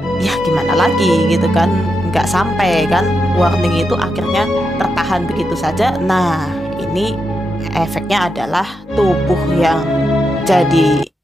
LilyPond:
<<
  \new Staff \with { instrumentName = "Violin section" } { \time 3/4 \key cis \minor \tempo 4 = 84 b''2 a''4 | gis''4.~ gis''16 dis'''8. r8 | cis'''8 gis''4 b''8 a''4 | a''4 gis''4. r8 |
cis''8 dis''8 e''4 gis''4 | }
  \new Staff \with { instrumentName = "Violin section" } { \time 3/4 \key cis \minor b'2 a'4 | gis'4.~ gis'16 dis''8. r8 | cis''8 gis'4 b'8 a'4 | a'4 gis'4. r8 |
cis'8 dis'8 e'4 gis'4 | }
  \new Staff \with { instrumentName = "Viola section" } { \clef bass \time 3/4 \key cis \minor << { cis'2. | bis2. | cis'2.~ | cis'2 bis8. r16 |
gis16 cis'16 gis16 cis'16 gis16 cis'16 gis16 cis'16 gis16 cis'16 gis16 cis'16 | } \\ { a2. | gis2.~ | gis2 dis4 | e2 dis8. r16 |
gis16 e16 gis16 e16 gis16 e16 gis16 e16 gis16 e16 gis16 e16 | } >> }
  \new Staff \with { instrumentName = "Cello section" } { \clef bass \time 3/4 \key cis \minor fis,2.~ | fis,2. | e,2 fis,4 | gis,2~ gis,8 r8 |
cis4 cis4 cis4 | }
  \new Staff \with { instrumentName = "Double bass section" } { \clef bass \time 3/4 \key cis \minor fis,,2.~ | fis,,2. | e,,2 fis,,4 | gis,,2~ gis,,8 r8 |
cis,4 cis,4 cis,4 | }
>>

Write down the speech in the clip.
ya gimana lagi? gitu kan. Nggak sampai kan warning itu akhirnya tertahan begitu saja. Nah ini efeknya adalah tubuh yang jadi